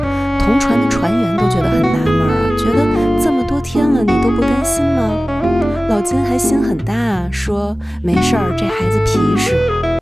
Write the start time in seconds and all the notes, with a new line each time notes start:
0.03 F#1 C#4
0.58 muted upright bass stroke
0.70 A1 A3 B3 E4 G#4
1.05 E4
1.38 B1 F#4
1.61 E4
1.72 F#1 A3 B3 E4 B4
1.84 F#4
2.05 F#1 G#4
2.29 A4
2.50 G#4
2.72 G1 A#3 D4 F4 A4
2.96 F4
3.27 muted upright bass stroke
3.41 E1
3.74 A#3 C#4 E4 G#4
4.08 F#1 A#3 C#4 E4 F#4 G#4
4.29 G#4
4.42 C#4
4.62 E4
4.77 E1
5.08 D#4
5.28 C#4
5.41 F1 A3 C4 E4 F4 G4
5.62 D4
5.76 E4
5.97 F4, muted upright bass stroke
6.11 G1
6.44 A3 C4 E4 G4
6.79 A1
7.12 C2
7.46 D2
8.12 E1 G#3 B3 D4 F#4
8.17 F#4
8.36 G#4
8.50 E4
8.67 A4, muted upright bass stroke
8.81 G#1
9.14 G#3 B3 D4 F#4 G#4
9.36 F#4
9.48 E1 B4
9.69 G#4
9.83 E4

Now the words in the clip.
同船的船员都觉得很纳闷儿啊，觉得这么多天了你都不担心吗？老金还心很大，说没事儿，这孩子皮实。